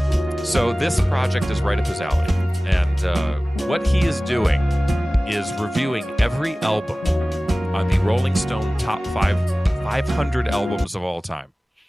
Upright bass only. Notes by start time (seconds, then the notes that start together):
0.13 D#2
0.56 F2
0.99 F#2
1.43 C#2
2.12 D#2
2.30 F2
2.73 C#2
3.86 C#2
4.46 C#2
4.90 D#2
7.07 D#2
7.50 F2
7.93 F#2
8.37 C#2
9.06 D#2
9.23 F2
9.66 C#2
10.79 C#2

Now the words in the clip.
So this project is right up his alley. And uh, what he is doing is reviewing every album on the Rolling Stone top five 500 albums of all time